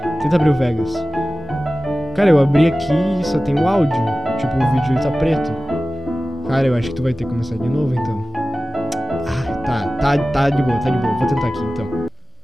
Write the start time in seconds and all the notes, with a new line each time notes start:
Already playing: A2 E4 A4 C#5 D5 E5 F#5
0.03 E3 E4 A4 G#5
0.20 A5
0.39 E2 F#5
0.78 E3 E4 A4
0.95 E5
1.14 E3 E4 A4 G#5
1.49 D2 F#5
1.66 E5
1.84 D4 A4 D5
2.21 F#3 D4 A4 F#5
2.55 E2 E5
2.72 F5
2.90 D4 F4 C#5
3.23 G#3 D4 F4 B4
3.57 A2 F#5
3.74 E5
3.91 C#4 A4 A5
4.07 F#5
4.26 A3 C#4 A4 E5
4.43 F#5
4.60 D2 G#5
4.77 F#5
4.96 D4 A4 E5
5.14 D5
5.32 A3 D4 A4 F#5
5.69 E2 E5
6.06 B3 E4
6.45 A3 B3 E4
6.83 E2
7.22 B3 E4
7.59 G#3 B3 E4
7.97 A2 A5
8.35 C#4 E4 G#5
8.54 F#5
8.74 A3 C#4 E4 E5
8.92 F#5
9.09 E2 E5
9.46 A3 C#4 E4 F#5
9.64 G#5
9.82 A3 C#4 E4 F#5
9.99 E5
10.17 D2 D5
10.52 B3 F#4 F#5
10.69 G#5
10.86 F#3 B3 F#4 F#5
11.04 A5
11.21 E2 G#5
11.37 B5
11.55 B3 G#4
11.92 E3 B3 G#4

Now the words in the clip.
Tenta abrir o Vegas. Cara, eu abri aqui e só tem o áudio. Tipo, o vídeo ele tá preto. Cara, eu acho que tu vai ter que começar de novo então. Ah, tá, tá, tá de boa, tá de boa. Vou tentar aqui então.